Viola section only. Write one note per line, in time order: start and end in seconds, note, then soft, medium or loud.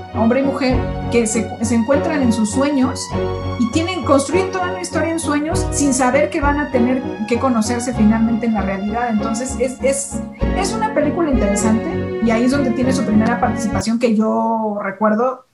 0.15 0.23 F#3 soft
0.15 0.23 B3 soft
0.44 0.52 F#3 soft
0.44 0.52 B3 soft
0.74 1.01 F#3 medium
0.74 1.01 C#4 soft
1.05 1.13 F#3 soft
1.05 1.13 C#4 soft
1.34 1.42 F#3 soft
1.34 1.42 C#4 soft
1.64 1.72 F#3 soft
1.64 1.72 C#4 soft
1.94 2.21 F#3 medium
1.94 2.21 C#4 medium
2.23 2.31 F#3 soft
2.23 2.31 C#4 soft
2.54 2.62 F#3 soft
2.54 2.62 C#4 soft
2.84 2.92 F#3 soft
2.84 2.92 C#4 soft
3.14 3.41 F#3 medium
3.14 3.41 C#4 soft
3.44 3.52 F#3 soft
3.44 3.52 C#4 soft
3.72 3.80 F#3 soft
3.72 3.80 C#4 soft
4.03 4.11 F#3 soft
4.03 4.11 C#4 soft
4.33 4.61 F#3 medium
4.33 4.60 C#4 medium
4.62 4.70 F#3 soft
4.62 4.70 C#4 soft
4.92 5.01 F#3 soft
4.92 5.00 C#4 soft
5.23 5.31 F#3 soft
5.23 5.31 C#4 soft
5.53 5.81 F#3 medium
5.53 5.81 D#4 medium
5.82 5.90 F#3 soft
5.82 5.91 D#4 soft
6.14 6.22 F#3 soft
6.14 6.22 D#4 soft
6.43 6.51 F#3 soft
6.43 6.51 D#4 soft
6.74 7.02 F#3 soft
6.74 7.02 D#4 soft
7.04 7.12 F#3 soft
7.04 7.12 D#4 soft
7.34 7.42 F#3 soft
7.34 7.42 D#4 soft
7.65 7.74 F#3 soft
7.65 7.73 D#4 soft
7.97 8.25 A#3 soft
7.97 8.25 C#4 soft
8.28 8.36 A#3 soft
8.28 8.36 C#4 soft
8.59 8.67 A#3 soft
8.59 8.67 C#4 soft
8.89 8.97 A#3 soft
8.89 8.97 C#4 soft
9.20 9.48 A#3 soft
9.20 9.48 C#4 soft
9.51 9.59 A#3 soft
9.51 9.60 C#4 soft
9.83 9.91 A#3 soft
9.83 9.91 C#4 soft
10.13 10.21 A#3 soft
10.13 10.21 C#4 soft
10.44 10.71 F#3 medium
10.74 10.82 F#3 soft
11.04 11.12 F#3 soft
11.34 11.42 F#3 soft
11.63 11.91 F#3 soft
11.94 12.02 F#3 soft
12.25 12.33 F#3 soft
12.56 12.64 F#3 soft
12.86 13.13 F#3 soft
13.16 13.24 F#3 soft
13.46 13.54 F#3 soft
13.76 13.81 F#3 soft